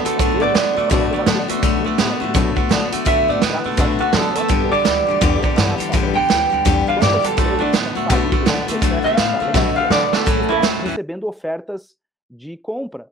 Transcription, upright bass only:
0.06 muted upright bass stroke medium
0.20 0.36 D2 medium
0.41 0.52 A2 medium
0.55 0.72 A2 medium
0.77 0.88 A2 medium
0.91 1.08 B2 medium
1.13 muted upright bass stroke medium
1.27 1.44 D3 loud
1.49 muted upright bass stroke medium
1.63 1.80 D2 medium
1.85 1.96 A2 medium
1.99 2.16 A2 medium
2.21 2.32 A2 medium
2.35 2.52 B2 medium
2.70 2.87 D3 medium
2.93 muted upright bass stroke medium
3.06 3.23 D2 medium
3.29 3.39 A2 medium
3.43 3.59 A2 medium
3.65 3.75 A2 medium
3.78 3.95 B2 medium
4.00 muted upright bass stroke medium
4.14 4.31 D3 medium
4.36 muted upright bass stroke medium
4.50 4.67 G1 loud
4.72 4.83 D2 medium
4.86 5.03 D2 medium
5.08 5.19 D2 medium
5.22 5.39 E2 medium
5.58 5.75 G2 medium
5.80 muted upright bass stroke medium
5.94 6.11 G1 medium
6.16 6.26 D2 medium
6.30 6.47 D2 medium
6.52 6.63 D2 medium
6.66 6.83 E2 medium
6.88 muted upright bass stroke medium
7.02 7.19 G2 loud
7.24 muted upright bass stroke medium
7.38 7.55 D2 loud
7.60 7.71 A2 medium
7.74 7.91 A2 medium
7.95 8.06 A2 medium
8.10 8.27 B2 medium
8.32 muted upright bass stroke medium
8.46 8.63 D3 loud
8.68 muted upright bass stroke medium
8.82 8.99 D2 medium
9.05 9.15 A2 medium
9.18 9.35 A2 medium
9.40 9.51 A2 medium
9.54 9.71 B2 medium
9.76 muted upright bass stroke medium
9.90 10.07 D3 medium
10.12 muted upright bass stroke medium
10.27 10.44 A1 medium
10.49 10.60 E2 medium
10.63 10.80 E2 medium
10.85 10.96 E2 medium

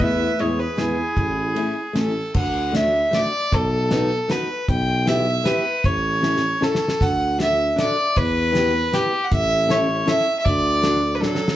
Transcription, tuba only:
0.00 0.25 E2 loud
0.40 0.65 E2 loud
0.78 1.03 E2 medium
1.17 1.68 A1 medium
1.95 2.21 A1 medium
2.35 3.12 D2 medium
3.52 4.28 B1 loud
4.68 5.43 B1 loud
5.84 6.60 A1 medium
7.01 7.76 D2 medium
8.17 8.91 E2 medium
9.32 10.06 A1 loud
10.46 11.21 D2 loud

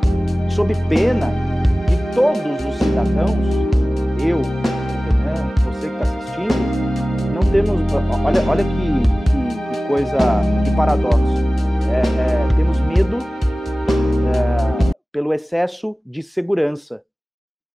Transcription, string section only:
0.04 3.69 G#3 medium
0.04 3.69 F4 medium
0.04 3.70 D#5 medium
0.04 3.69 G5 medium
3.73 11.07 D#4 medium
3.73 7.39 A#4 medium
3.73 7.39 C5 medium
3.73 5.56 G5 medium
5.58 7.41 F5 medium
7.42 11.08 G#3 medium
7.42 9.25 F5 medium
7.42 14.93 G5 medium
9.27 11.10 D#5 medium
11.11 14.93 D#4 medium
11.11 14.77 A#4 medium
11.11 14.77 C5 medium
14.81 14.93 G#3 medium
14.81 14.93 F5 medium

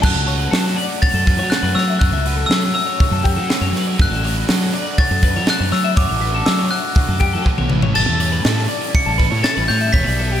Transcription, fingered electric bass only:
0.03 0.14 F#2 loud
0.15 0.47 C#2 medium
0.52 0.74 F#3 loud
1.14 1.38 F#2 loud
1.37 1.49 F#3 medium
1.63 1.74 F#2 loud
1.76 1.97 F#3 loud
2.01 2.11 F#2 loud
2.12 2.44 C#2 medium
2.49 2.71 F#3 loud
3.11 3.38 F#2 loud
3.36 3.47 F#3 medium
3.61 3.72 F#2 loud
3.73 3.94 F#3 loud
3.99 4.10 F#2 loud
4.11 4.42 A1 medium
4.50 4.70 F#3 loud
5.11 5.38 F#2 loud
5.36 5.46 F#3 medium
5.60 5.71 F#2 medium
5.72 5.93 F#3 loud
5.97 6.08 F#2 loud
6.11 6.42 A1 medium
6.48 6.68 F#3 loud
7.09 7.36 F#2 loud
7.35 7.45 F#3 medium
7.60 7.70 B1 medium
7.72 7.92 A1 loud
7.97 8.07 A1 loud
8.09 8.40 E2 medium
8.45 8.66 A2 loud
9.07 9.32 A1 loud
9.32 9.42 A2 medium
9.57 9.67 A1 loud
9.70 9.90 A2 loud
9.94 10.04 E1 loud
10.08 10.38 B1 medium

